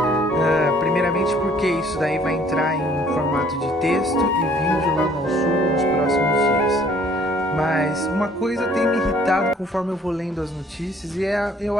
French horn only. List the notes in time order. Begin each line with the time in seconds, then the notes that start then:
0.05 G#3
0.32 A#3
0.60 A#3
0.85 A#3
1.13 G#3
1.41 G#3
1.69 G#3
2.24 A#3
2.52 A#3
3.07 B3
3.34 B3
3.89 A#3
4.15 A#3
4.69 F#3
4.97 F#3
5.24 F#3
6.06 G#3
6.89 F#3
8.58 A#3
8.70 C#4
8.84 A#3
8.97 C#4
9.12 A#3
9.26 C#4
9.39 A#3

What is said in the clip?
Uh, primeiramente porque isso daí vai entrar em formato de texto e vídeo lá no Alsugo nos próximos dias. Mas uma coisa tem me irritado conforme eu vou lendo as notícias e é, eu